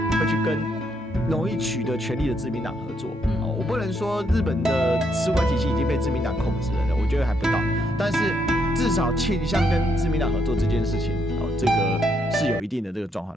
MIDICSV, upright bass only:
0, 0, Header, 1, 2, 480
1, 0, Start_track
1, 0, Tempo, 699301
1, 69, Time_signature, 12, 3, 24, 8
1, 8648, End_track
2, 0, Start_track
2, 0, Title_t, "Upright bass"
2, 0, Program_c, 0, 32
2, 64, Note_on_c, 0, 45, 90
2, 763, Note_off_c, 0, 45, 0
2, 785, Note_on_c, 0, 47, 86
2, 1482, Note_off_c, 0, 47, 0
2, 1506, Note_on_c, 0, 49, 81
2, 2203, Note_off_c, 0, 49, 0
2, 2221, Note_on_c, 0, 45, 83
2, 2920, Note_off_c, 0, 45, 0
2, 2940, Note_on_c, 0, 40, 90
2, 3639, Note_off_c, 0, 40, 0
2, 3660, Note_on_c, 0, 37, 90
2, 4359, Note_off_c, 0, 37, 0
2, 4377, Note_on_c, 0, 35, 90
2, 5078, Note_off_c, 0, 35, 0
2, 5099, Note_on_c, 0, 33, 82
2, 5799, Note_off_c, 0, 33, 0
2, 5818, Note_on_c, 0, 28, 90
2, 6519, Note_off_c, 0, 28, 0
2, 6546, Note_on_c, 0, 30, 88
2, 7245, Note_off_c, 0, 30, 0
2, 7260, Note_on_c, 0, 32, 85
2, 7962, Note_off_c, 0, 32, 0
2, 7983, Note_on_c, 0, 33, 83
2, 8648, Note_off_c, 0, 33, 0
2, 8648, End_track
0, 0, End_of_file